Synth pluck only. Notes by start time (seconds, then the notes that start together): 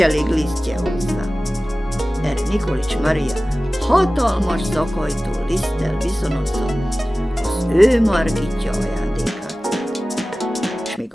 0.10 C5
0.86 F#4
1.09 D#4
1.99 A#4
2.37 G#4
2.68 B4
3.05 B4
3.36 A4
3.73 C5
4.50 F#4
4.72 F4
5.63 D#5
6.01 C#5
6.31 E5
6.69 E5
6.99 D#5
7.37 F5
8.13 C5
8.36 A#4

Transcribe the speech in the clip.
elég lisztje hozzá. Erre Nikolics Maria hatalmas szakajtó liszttel viszonozza az ő Margitja ajándékát, és még